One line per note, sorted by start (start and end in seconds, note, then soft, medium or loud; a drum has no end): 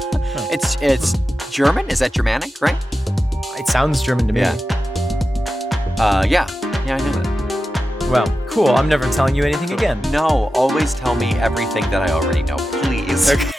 0.00 2.88 F4 medium
0.00 2.88 C5 medium
0.00 2.16 G#5 medium
0.00 closed hi-hat medium
0.12 0.24 F1 loud
0.12 kick loud
0.12 closed hi-hat medium
0.38 open hi-hat loud
0.52 closed hi-hat medium
0.63 kick loud
0.63 clap loud
0.63 closed hi-hat medium
0.78 closed hi-hat soft
0.89 1.00 A#1 medium
0.89 open hi-hat medium
1.03 1.23 F2 medium
1.03 closed hi-hat medium
1.14 kick loud
1.14 closed hi-hat medium
1.29 1.37 C2 medium
1.29 closed hi-hat soft
1.40 clap medium
1.40 open hi-hat loud
1.54 closed hi-hat medium
1.65 kick loud
1.65 clap loud
1.65 closed hi-hat medium
1.91 2.02 D#1 medium
1.91 open hi-hat medium
2.05 closed hi-hat medium
2.16 2.27 G1 loud
2.16 6.23 G4 medium
2.16 kick loud
2.16 closed hi-hat medium
2.41 open hi-hat loud
2.47 7.15 D5 medium
2.56 closed hi-hat medium
2.61 4.87 G5 medium
2.67 kick loud
2.67 clap loud
2.67 closed hi-hat medium
2.75 4.87 A#5 medium
2.81 closed hi-hat soft
2.92 3.04 C2 medium
2.92 open hi-hat medium
3.07 3.26 G2 medium
3.07 closed hi-hat soft
3.18 kick loud
3.18 closed hi-hat medium
3.32 3.41 D2 medium
3.32 closed hi-hat soft
3.43 open hi-hat loud
3.57 closed hi-hat medium
3.69 kick loud
3.69 clap loud
3.69 closed hi-hat medium
3.94 4.05 C2 medium
3.94 6.86 C4 medium
3.94 open hi-hat loud
4.07 7.08 F5 medium
4.07 closed hi-hat soft
4.19 4.31 C2 medium
4.19 kick loud
4.19 closed hi-hat medium
4.45 open hi-hat loud
4.59 closed hi-hat medium
4.70 kick loud
4.70 clap loud
4.70 closed hi-hat medium
4.85 closed hi-hat soft
4.96 5.07 F2 medium
4.96 open hi-hat medium
5.10 5.30 G1 medium
5.10 closed hi-hat soft
5.21 kick loud
5.21 closed hi-hat medium
5.35 5.44 G1 medium
5.35 closed hi-hat soft
5.46 clap medium
5.46 open hi-hat loud
5.61 closed hi-hat medium
5.72 kick loud
5.72 clap loud
5.72 closed hi-hat medium
5.86 5.95 F2 medium
5.97 6.09 G1 medium
5.97 open hi-hat medium
6.12 6.21 C2 medium
6.12 closed hi-hat soft
6.23 6.34 F1 loud
6.23 6.31 D#4 medium
6.23 11.01 F4 medium
6.23 kick loud
6.23 closed hi-hat medium
6.44 6.61 F4 medium
6.44 10.30 G#4 medium
6.44 11.01 C5 medium
6.44 open hi-hat loud
6.62 6.79 G#3 medium
6.62 6.79 D#4 medium
6.62 6.79 F4 medium
6.62 6.79 G4 loud
6.62 closed hi-hat soft
6.74 6.87 G4 medium
6.74 kick loud
6.74 clap loud
6.74 closed hi-hat medium
6.88 closed hi-hat soft
6.99 7.10 A#1 medium
6.99 7.17 G#3 medium
6.99 7.17 D#4 medium
6.99 7.08 D#4 medium
6.99 7.17 F4 medium
6.99 7.17 G4 medium
6.99 open hi-hat medium
7.13 7.33 F2 medium
7.13 closed hi-hat soft
7.24 8.11 G#3 medium
7.24 8.12 D#4 medium
7.24 7.37 F4 medium
7.24 8.12 F4 medium
7.24 8.12 G4 loud
7.24 kick loud
7.24 closed hi-hat medium
7.39 7.48 C2 medium
7.39 closed hi-hat soft
7.50 7.63 G4 medium
7.50 open hi-hat loud
7.64 closed hi-hat medium
7.75 7.84 D#4 medium
7.75 kick loud
7.75 clap loud
7.75 closed hi-hat medium
8.01 8.12 D#1 medium
8.01 8.14 F4 medium
8.01 open hi-hat medium
8.15 8.31 G#3 medium
8.15 8.31 D#4 medium
8.15 8.31 F4 medium
8.15 8.31 G#4 medium
8.15 closed hi-hat soft
8.26 8.38 F1 loud
8.26 8.39 G4 medium
8.26 kick loud
8.26 closed hi-hat medium
8.51 8.60 D#4 medium
8.51 open hi-hat loud
8.66 8.93 G#3 medium
8.66 8.93 D#4 medium
8.66 8.93 F4 medium
8.66 8.93 G4 medium
8.66 closed hi-hat medium
8.77 8.90 F4 medium
8.77 kick loud
8.77 clap loud
8.77 closed hi-hat medium
8.91 closed hi-hat soft
9.02 9.14 A#1 medium
9.02 9.21 G#3 medium
9.02 9.21 D#4 medium
9.02 9.21 F4 medium
9.02 9.15 G4 medium
9.02 9.21 G4 loud
9.02 open hi-hat medium
9.17 9.36 F2 medium
9.17 closed hi-hat soft
9.28 9.36 D#4 medium
9.28 kick loud
9.28 closed hi-hat medium
9.42 9.51 C2 medium
9.42 closed hi-hat soft
9.53 9.66 F4 medium
9.53 clap medium
9.53 open hi-hat loud
9.67 closed hi-hat medium
9.79 9.92 G4 medium
9.79 kick loud
9.79 clap loud
9.79 closed hi-hat medium
10.04 10.16 D#1 medium
10.04 10.13 D#4 medium
10.04 open hi-hat medium
10.18 closed hi-hat medium
10.29 10.41 G1 loud
10.29 10.42 F4 medium
10.29 13.52 G4 medium
10.29 kick loud
10.29 closed hi-hat medium
10.29 riser medium
10.36 13.52 D5 medium
10.46 13.00 G5 medium
10.55 10.68 G4 medium
10.55 open hi-hat medium
10.69 10.85 A#3 medium
10.69 10.85 D4 medium
10.69 10.85 F4 medium
10.69 10.86 G4 loud
10.69 closed hi-hat medium
10.79 10.89 D4 medium
10.79 13.00 A#5 medium
10.79 kick loud
10.79 clap loud
10.79 closed hi-hat medium
10.95 closed hi-hat soft
11.06 11.17 C2 medium
11.06 11.24 A#3 medium
11.06 11.24 D4 medium
11.06 11.19 F4 medium
11.06 11.24 F4 medium
11.06 11.24 G4 medium
11.06 open hi-hat medium
11.20 11.40 G2 medium
11.20 closed hi-hat medium
11.31 12.06 A#3 medium
11.31 12.06 D4 medium
11.31 12.06 F4 medium
11.31 11.44 G4 medium
11.31 12.06 G4 loud
11.31 kick loud
11.31 closed hi-hat medium
11.45 11.54 D2 medium
11.45 closed hi-hat soft
11.57 11.65 D4 medium
11.57 open hi-hat loud
11.71 closed hi-hat medium
11.82 11.95 F4 medium
11.82 kick loud
11.82 clap loud
11.82 closed hi-hat medium
12.07 12.19 C2 medium
12.07 13.52 C4 medium
12.07 12.20 G4 medium
12.07 open hi-hat medium
12.22 12.38 C4 medium
12.22 12.38 D4 medium
12.22 12.38 F4 medium
12.22 12.38 C5 medium
12.22 closed hi-hat medium
12.33 12.44 C2 loud
12.33 12.41 D4 medium
12.33 kick loud
12.33 closed hi-hat medium
12.47 closed hi-hat soft
12.58 12.71 F4 medium
12.58 open hi-hat loud
12.73 13.00 C4 medium
12.73 13.00 D4 medium
12.73 13.00 F4 medium
12.73 13.00 A#4 medium
12.73 closed hi-hat medium
12.84 12.97 G4 medium
12.84 kick loud
12.84 clap loud
12.84 closed hi-hat medium
12.98 closed hi-hat soft
13.09 13.21 F2 medium
13.09 13.27 C4 medium
13.09 13.27 D4 medium
13.09 13.18 D4 medium
13.09 13.28 F4 medium
13.09 13.28 A#4 loud
13.09 clap medium
13.09 open hi-hat medium
13.23 13.50 G1 medium
13.23 closed hi-hat medium
13.34 13.48 F4 medium
13.34 kick loud
13.34 closed hi-hat medium
13.49 13.52 F2 medium
13.49 closed hi-hat soft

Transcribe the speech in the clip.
it's it's German. Is that Germanic, right? It sounds German to me. Yeah. Uh, yeah, yeah, I know that. Well, cool. I'm never telling you anything again. No, always tell me everything that I already know, please.